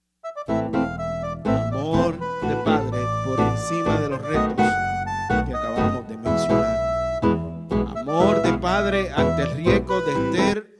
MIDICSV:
0, 0, Header, 1, 4, 480
1, 0, Start_track
1, 0, Tempo, 483481
1, 475, Time_signature, 4, 2, 24, 8
1, 10465, End_track
2, 0, Start_track
2, 0, Title_t, "Bandoneon"
2, 0, Program_c, 0, 23
2, 240, Note_on_c, 0, 76, 50
2, 293, Note_off_c, 0, 76, 0
2, 360, Note_on_c, 0, 74, 54
2, 413, Note_off_c, 0, 74, 0
2, 486, Note_on_c, 0, 76, 59
2, 593, Note_off_c, 0, 76, 0
2, 733, Note_on_c, 0, 77, 52
2, 950, Note_off_c, 0, 77, 0
2, 979, Note_on_c, 0, 76, 58
2, 1216, Note_off_c, 0, 76, 0
2, 1220, Note_on_c, 0, 74, 58
2, 1323, Note_off_c, 0, 74, 0
2, 1466, Note_on_c, 0, 76, 59
2, 1678, Note_off_c, 0, 76, 0
2, 1704, Note_on_c, 0, 74, 51
2, 1807, Note_off_c, 0, 74, 0
2, 1951, Note_on_c, 0, 72, 60
2, 2053, Note_off_c, 0, 72, 0
2, 2192, Note_on_c, 0, 71, 58
2, 2624, Note_off_c, 0, 71, 0
2, 2667, Note_on_c, 0, 69, 58
2, 2877, Note_off_c, 0, 69, 0
2, 2902, Note_on_c, 0, 74, 71
2, 4038, Note_off_c, 0, 74, 0
2, 4081, Note_on_c, 0, 72, 58
2, 4132, Note_off_c, 0, 72, 0
2, 4206, Note_on_c, 0, 74, 61
2, 4307, Note_off_c, 0, 74, 0
2, 4316, Note_on_c, 0, 75, 74
2, 4421, Note_off_c, 0, 75, 0
2, 4553, Note_on_c, 0, 78, 72
2, 4991, Note_off_c, 0, 78, 0
2, 5030, Note_on_c, 0, 81, 82
2, 5246, Note_off_c, 0, 81, 0
2, 5257, Note_on_c, 0, 78, 68
2, 5364, Note_off_c, 0, 78, 0
2, 5497, Note_on_c, 0, 75, 60
2, 5940, Note_off_c, 0, 75, 0
2, 6208, Note_on_c, 0, 76, 78
2, 7131, Note_off_c, 0, 76, 0
2, 7897, Note_on_c, 0, 76, 58
2, 7952, Note_off_c, 0, 76, 0
2, 8021, Note_on_c, 0, 74, 57
2, 8133, Note_off_c, 0, 74, 0
2, 8143, Note_on_c, 0, 76, 76
2, 8370, Note_on_c, 0, 77, 62
2, 8390, Note_off_c, 0, 76, 0
2, 8481, Note_off_c, 0, 77, 0
2, 8614, Note_on_c, 0, 76, 69
2, 8844, Note_off_c, 0, 76, 0
2, 8852, Note_on_c, 0, 74, 62
2, 8964, Note_off_c, 0, 74, 0
2, 9106, Note_on_c, 0, 76, 65
2, 9350, Note_on_c, 0, 74, 60
2, 9357, Note_off_c, 0, 76, 0
2, 9458, Note_off_c, 0, 74, 0
2, 9588, Note_on_c, 0, 72, 59
2, 9697, Note_off_c, 0, 72, 0
2, 9820, Note_on_c, 0, 71, 67
2, 10270, Note_off_c, 0, 71, 0
2, 10295, Note_on_c, 0, 69, 52
2, 10406, Note_off_c, 0, 69, 0
2, 10465, End_track
3, 0, Start_track
3, 0, Title_t, "Nylon-string guitar"
3, 0, Program_c, 1, 24
3, 477, Note_on_c, 1, 52, 42
3, 485, Note_on_c, 1, 57, 48
3, 488, Note_on_c, 1, 60, 46
3, 489, Note_on_c, 1, 64, 50
3, 646, Note_off_c, 1, 52, 0
3, 650, Note_off_c, 1, 57, 0
3, 651, Note_off_c, 1, 60, 0
3, 652, Note_off_c, 1, 64, 0
3, 724, Note_on_c, 1, 52, 60
3, 730, Note_on_c, 1, 57, 57
3, 732, Note_on_c, 1, 60, 56
3, 735, Note_on_c, 1, 64, 55
3, 810, Note_off_c, 1, 52, 0
3, 813, Note_off_c, 1, 57, 0
3, 814, Note_off_c, 1, 60, 0
3, 816, Note_off_c, 1, 64, 0
3, 1438, Note_on_c, 1, 52, 60
3, 1443, Note_on_c, 1, 57, 61
3, 1448, Note_on_c, 1, 60, 60
3, 1454, Note_on_c, 1, 64, 59
3, 1529, Note_off_c, 1, 52, 0
3, 1531, Note_off_c, 1, 57, 0
3, 1534, Note_off_c, 1, 60, 0
3, 1537, Note_off_c, 1, 64, 0
3, 1916, Note_on_c, 1, 52, 57
3, 1920, Note_on_c, 1, 57, 56
3, 1926, Note_on_c, 1, 60, 58
3, 1926, Note_on_c, 1, 64, 68
3, 2008, Note_off_c, 1, 52, 0
3, 2010, Note_off_c, 1, 57, 0
3, 2013, Note_off_c, 1, 60, 0
3, 2013, Note_off_c, 1, 64, 0
3, 2398, Note_on_c, 1, 52, 44
3, 2405, Note_on_c, 1, 57, 45
3, 2408, Note_on_c, 1, 62, 44
3, 2413, Note_on_c, 1, 66, 53
3, 2568, Note_off_c, 1, 52, 0
3, 2572, Note_off_c, 1, 57, 0
3, 2574, Note_off_c, 1, 62, 0
3, 2576, Note_off_c, 1, 66, 0
3, 2637, Note_on_c, 1, 52, 60
3, 2647, Note_on_c, 1, 57, 63
3, 2649, Note_on_c, 1, 62, 64
3, 2653, Note_on_c, 1, 66, 63
3, 2728, Note_off_c, 1, 52, 0
3, 2733, Note_off_c, 1, 57, 0
3, 2734, Note_off_c, 1, 62, 0
3, 2736, Note_off_c, 1, 66, 0
3, 3350, Note_on_c, 1, 52, 64
3, 3351, Note_on_c, 1, 57, 65
3, 3359, Note_on_c, 1, 62, 62
3, 3362, Note_on_c, 1, 66, 68
3, 3441, Note_off_c, 1, 52, 0
3, 3442, Note_off_c, 1, 57, 0
3, 3445, Note_off_c, 1, 62, 0
3, 3447, Note_off_c, 1, 66, 0
3, 3824, Note_on_c, 1, 52, 60
3, 3832, Note_on_c, 1, 57, 62
3, 3832, Note_on_c, 1, 62, 66
3, 3835, Note_on_c, 1, 66, 69
3, 3915, Note_off_c, 1, 52, 0
3, 3919, Note_off_c, 1, 57, 0
3, 3919, Note_off_c, 1, 62, 0
3, 3920, Note_off_c, 1, 66, 0
3, 4306, Note_on_c, 1, 47, 49
3, 4307, Note_on_c, 1, 51, 46
3, 4308, Note_on_c, 1, 57, 54
3, 4316, Note_on_c, 1, 59, 50
3, 4319, Note_on_c, 1, 66, 56
3, 4472, Note_off_c, 1, 47, 0
3, 4472, Note_off_c, 1, 51, 0
3, 4473, Note_off_c, 1, 57, 0
3, 4477, Note_off_c, 1, 59, 0
3, 4479, Note_off_c, 1, 66, 0
3, 4542, Note_on_c, 1, 47, 57
3, 4545, Note_on_c, 1, 51, 71
3, 4550, Note_on_c, 1, 57, 64
3, 4551, Note_on_c, 1, 59, 70
3, 4554, Note_on_c, 1, 66, 74
3, 4630, Note_off_c, 1, 47, 0
3, 4632, Note_off_c, 1, 51, 0
3, 4634, Note_off_c, 1, 57, 0
3, 4635, Note_off_c, 1, 59, 0
3, 4636, Note_off_c, 1, 66, 0
3, 5257, Note_on_c, 1, 47, 53
3, 5260, Note_on_c, 1, 51, 57
3, 5262, Note_on_c, 1, 57, 60
3, 5267, Note_on_c, 1, 59, 55
3, 5269, Note_on_c, 1, 66, 65
3, 5345, Note_off_c, 1, 47, 0
3, 5347, Note_off_c, 1, 51, 0
3, 5348, Note_off_c, 1, 57, 0
3, 5350, Note_off_c, 1, 59, 0
3, 5351, Note_off_c, 1, 66, 0
3, 5722, Note_on_c, 1, 47, 57
3, 5728, Note_on_c, 1, 51, 57
3, 5733, Note_on_c, 1, 59, 59
3, 5735, Note_on_c, 1, 57, 61
3, 5737, Note_on_c, 1, 66, 62
3, 5817, Note_off_c, 1, 47, 0
3, 5820, Note_off_c, 1, 51, 0
3, 5822, Note_off_c, 1, 59, 0
3, 5823, Note_off_c, 1, 57, 0
3, 5824, Note_off_c, 1, 66, 0
3, 6209, Note_on_c, 1, 47, 40
3, 6211, Note_on_c, 1, 52, 44
3, 6215, Note_on_c, 1, 56, 49
3, 6220, Note_on_c, 1, 59, 51
3, 6223, Note_on_c, 1, 64, 48
3, 6377, Note_off_c, 1, 47, 0
3, 6378, Note_off_c, 1, 52, 0
3, 6381, Note_off_c, 1, 56, 0
3, 6383, Note_off_c, 1, 59, 0
3, 6384, Note_off_c, 1, 64, 0
3, 6443, Note_on_c, 1, 47, 58
3, 6446, Note_on_c, 1, 52, 63
3, 6455, Note_on_c, 1, 56, 69
3, 6457, Note_on_c, 1, 59, 60
3, 6457, Note_on_c, 1, 64, 59
3, 6535, Note_off_c, 1, 47, 0
3, 6537, Note_off_c, 1, 52, 0
3, 6541, Note_off_c, 1, 56, 0
3, 6542, Note_off_c, 1, 59, 0
3, 6542, Note_off_c, 1, 64, 0
3, 7170, Note_on_c, 1, 47, 50
3, 7171, Note_on_c, 1, 52, 56
3, 7177, Note_on_c, 1, 56, 58
3, 7179, Note_on_c, 1, 59, 60
3, 7180, Note_on_c, 1, 64, 64
3, 7261, Note_off_c, 1, 47, 0
3, 7261, Note_off_c, 1, 52, 0
3, 7264, Note_off_c, 1, 56, 0
3, 7265, Note_off_c, 1, 59, 0
3, 7266, Note_off_c, 1, 64, 0
3, 7651, Note_on_c, 1, 47, 53
3, 7653, Note_on_c, 1, 52, 53
3, 7659, Note_on_c, 1, 56, 61
3, 7662, Note_on_c, 1, 59, 56
3, 7664, Note_on_c, 1, 64, 57
3, 7744, Note_off_c, 1, 47, 0
3, 7745, Note_off_c, 1, 52, 0
3, 7748, Note_off_c, 1, 56, 0
3, 7750, Note_off_c, 1, 59, 0
3, 7751, Note_off_c, 1, 64, 0
3, 8137, Note_on_c, 1, 47, 43
3, 8141, Note_on_c, 1, 52, 42
3, 8141, Note_on_c, 1, 56, 47
3, 8147, Note_on_c, 1, 59, 46
3, 8147, Note_on_c, 1, 64, 53
3, 8308, Note_off_c, 1, 47, 0
3, 8310, Note_off_c, 1, 52, 0
3, 8310, Note_off_c, 1, 56, 0
3, 8313, Note_off_c, 1, 59, 0
3, 8313, Note_off_c, 1, 64, 0
3, 8375, Note_on_c, 1, 47, 63
3, 8379, Note_on_c, 1, 52, 56
3, 8384, Note_on_c, 1, 56, 66
3, 8388, Note_on_c, 1, 59, 64
3, 8391, Note_on_c, 1, 64, 64
3, 8468, Note_off_c, 1, 47, 0
3, 8470, Note_off_c, 1, 52, 0
3, 8473, Note_off_c, 1, 56, 0
3, 8475, Note_off_c, 1, 59, 0
3, 8476, Note_off_c, 1, 64, 0
3, 9105, Note_on_c, 1, 47, 58
3, 9107, Note_on_c, 1, 52, 57
3, 9112, Note_on_c, 1, 56, 62
3, 9113, Note_on_c, 1, 59, 61
3, 9114, Note_on_c, 1, 64, 58
3, 9197, Note_off_c, 1, 47, 0
3, 9198, Note_off_c, 1, 52, 0
3, 9200, Note_off_c, 1, 56, 0
3, 9201, Note_off_c, 1, 59, 0
3, 9202, Note_off_c, 1, 64, 0
3, 9593, Note_on_c, 1, 47, 60
3, 9594, Note_on_c, 1, 52, 58
3, 9601, Note_on_c, 1, 59, 59
3, 9602, Note_on_c, 1, 56, 54
3, 9606, Note_on_c, 1, 64, 60
3, 9682, Note_off_c, 1, 47, 0
3, 9682, Note_off_c, 1, 52, 0
3, 9686, Note_off_c, 1, 56, 0
3, 9686, Note_off_c, 1, 59, 0
3, 9688, Note_off_c, 1, 64, 0
3, 10068, Note_on_c, 1, 52, 42
3, 10074, Note_on_c, 1, 55, 54
3, 10078, Note_on_c, 1, 60, 53
3, 10081, Note_on_c, 1, 64, 48
3, 10238, Note_off_c, 1, 52, 0
3, 10240, Note_off_c, 1, 55, 0
3, 10243, Note_off_c, 1, 60, 0
3, 10244, Note_off_c, 1, 64, 0
3, 10301, Note_on_c, 1, 52, 60
3, 10307, Note_on_c, 1, 55, 64
3, 10310, Note_on_c, 1, 60, 61
3, 10314, Note_on_c, 1, 64, 69
3, 10394, Note_off_c, 1, 52, 0
3, 10398, Note_off_c, 1, 55, 0
3, 10399, Note_off_c, 1, 60, 0
3, 10401, Note_off_c, 1, 64, 0
3, 10465, End_track
4, 0, Start_track
4, 0, Title_t, "Double bass"
4, 0, Program_c, 2, 43
4, 471, Note_on_c, 2, 33, 42
4, 676, Note_off_c, 2, 33, 0
4, 712, Note_on_c, 2, 28, 60
4, 1402, Note_off_c, 2, 28, 0
4, 1437, Note_on_c, 2, 33, 70
4, 1641, Note_off_c, 2, 33, 0
4, 1914, Note_on_c, 2, 28, 65
4, 2120, Note_off_c, 2, 28, 0
4, 2394, Note_on_c, 2, 33, 43
4, 2599, Note_off_c, 2, 33, 0
4, 2633, Note_on_c, 2, 33, 64
4, 3316, Note_off_c, 2, 33, 0
4, 3354, Note_on_c, 2, 33, 80
4, 3554, Note_off_c, 2, 33, 0
4, 3824, Note_on_c, 2, 33, 69
4, 4026, Note_off_c, 2, 33, 0
4, 4301, Note_on_c, 2, 35, 45
4, 4502, Note_off_c, 2, 35, 0
4, 4538, Note_on_c, 2, 30, 64
4, 5219, Note_off_c, 2, 30, 0
4, 5248, Note_on_c, 2, 35, 72
4, 5453, Note_off_c, 2, 35, 0
4, 5731, Note_on_c, 2, 30, 68
4, 5933, Note_off_c, 2, 30, 0
4, 6210, Note_on_c, 2, 40, 45
4, 6411, Note_off_c, 2, 40, 0
4, 6443, Note_on_c, 2, 35, 57
4, 7132, Note_off_c, 2, 35, 0
4, 7160, Note_on_c, 2, 40, 70
4, 7369, Note_off_c, 2, 40, 0
4, 7648, Note_on_c, 2, 35, 62
4, 7856, Note_off_c, 2, 35, 0
4, 8138, Note_on_c, 2, 40, 44
4, 8342, Note_off_c, 2, 40, 0
4, 8373, Note_on_c, 2, 35, 64
4, 9068, Note_off_c, 2, 35, 0
4, 9099, Note_on_c, 2, 40, 75
4, 9307, Note_off_c, 2, 40, 0
4, 9583, Note_on_c, 2, 35, 68
4, 9789, Note_off_c, 2, 35, 0
4, 10064, Note_on_c, 2, 33, 45
4, 10268, Note_off_c, 2, 33, 0
4, 10300, Note_on_c, 2, 28, 61
4, 10465, Note_off_c, 2, 28, 0
4, 10465, End_track
0, 0, End_of_file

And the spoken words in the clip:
Amor de padre por encima de los retos que acabamos de mencionar. Amor de padre ante el riesgo de Esther